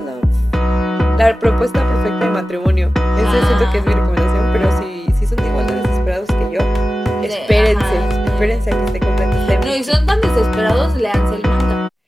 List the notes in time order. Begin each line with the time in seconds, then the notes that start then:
0.23 A#1
0.53 B1 F#3 D#4 B4
0.99 C#2 F#3 D#4 B4
1.44 B1 F#3 D#4 B4
1.74 B1 F#3 D#4 B4
2.21 F#3 D#4 B4
2.65 C#2
2.96 B1 F#3 D#4 B4
3.42 B1 F#3 D#4 B4
3.86 A#1 F#3 D#4 B4
4.17 B1 F#3 D#4 B4
4.63 C#2 F#3 D#4 B4
5.08 F#1
5.38 G#1 G#3 F#4 B4, cajon bass
5.68 cajon slap
5.84 A#1 G#3 F#4 B4, cajon bass
6.29 G#1 G#3 F#4 B4, cajon slap
6.59 G#1 G#3 F#4 B4
6.75 cajon slap
6.90 cajon slap
7.05 G#3 F#4 B4, cajon bass
7.50 A#1, cajon slap
7.66 cajon slap
7.80 G#1 G#3 F#4 B4, cajon bass
8.11 cajon slap
8.27 G#1 G#3 F#4 B4, cajon bass
8.71 F#1 G#3 F#4 B4, cajon slap
8.87 cajon slap
9.01 G#1 G#3 F#4 B4
9.18 cajon slap
9.32 cajon bass
9.48 A#1 G#3 F#4 B4
9.62 cajon slap
9.93 A#1, cajon slap
10.09 cajon slap
10.23 B1 F#3 D#4 B4, cajon bass
10.53 cajon slap
10.69 C#2 F#3 D#4 B4, cajon bass
11.14 B1 F#3 D#4 B4, cajon slap
11.44 B1 F#3 D#4 B4
11.60 cajon slap
11.74 cajon slap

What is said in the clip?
La, la propuesta perfecta de matrimonio. Ese siento que es mi ah, recomendación, pero si, si son igual de desesperados que yo, espérense, espérense, a que esté completa No, y son tan desesperados, leanse el manga.